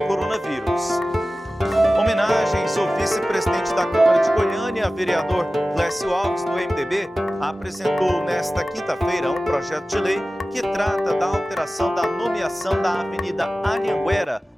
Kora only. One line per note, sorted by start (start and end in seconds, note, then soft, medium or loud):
0.00 0.26 G2 medium
0.00 0.26 D3 medium
0.00 0.79 A#4 medium
0.00 0.21 C5 medium
0.21 1.40 C5 medium
0.44 1.85 G4 medium
0.67 1.65 F3 medium
0.90 1.78 F4 medium
1.14 2.35 A4 medium
1.60 3.04 G2 medium
1.60 2.01 F5 medium
1.72 1.95 E5 medium
1.84 2.05 D5 medium
1.95 2.93 E5 medium
2.06 2.76 D5 medium
2.17 2.41 C5 medium
2.29 2.75 D3 medium
2.29 2.52 A#4 medium
2.41 2.64 C5 medium
2.52 3.17 A#4 medium
2.64 3.57 C5 medium
2.76 3.04 D3 medium
2.76 3.69 D5 medium
2.87 4.00 F4 medium
2.99 4.16 G4 medium
3.11 3.33 A4 medium
3.22 3.46 A#4 medium
3.34 3.93 A4 medium
3.46 4.43 F3 medium
3.46 4.00 A#4 medium
3.58 4.76 C5 medium
3.70 4.81 D5 medium
3.82 5.50 D4 medium
3.94 4.33 E4 medium
3.94 5.14 A4 medium
4.06 4.27 F4 medium
4.16 5.57 G4 medium
4.27 5.78 F4 medium
4.39 5.82 G2 medium
5.08 5.53 D3 medium
5.08 6.35 A#4 medium
5.31 5.77 C5 medium
5.54 5.82 D3 medium
5.77 6.96 C5 medium
6.01 7.42 G4 medium
6.24 7.21 F3 medium
6.46 7.98 F4 medium
6.70 7.91 A4 medium
7.17 8.60 G2 medium
7.85 8.30 D3 medium
7.85 9.13 A#4 medium
8.08 8.55 C5 medium
8.31 8.60 D3 medium
8.55 9.74 C5 medium
8.78 9.92 G4 medium
9.01 9.99 F3 medium
9.23 10.74 F4 medium
9.46 10.22 A4 medium
9.92 11.38 G2 medium
9.92 10.86 G4 medium
10.16 11.39 A#4 medium
10.63 11.15 G3 medium
10.86 11.56 G4 medium
11.10 11.38 D3 medium
11.33 12.02 A4 medium
11.56 12.71 G4 medium
11.79 12.77 F3 medium
12.03 13.00 A4 medium
12.25 13.77 F4 medium
12.71 14.16 G2 medium
12.71 13.64 G4 medium
12.94 14.22 A#4 medium
13.41 13.93 G3 medium
13.64 14.25 G4 medium
13.87 14.16 D3 medium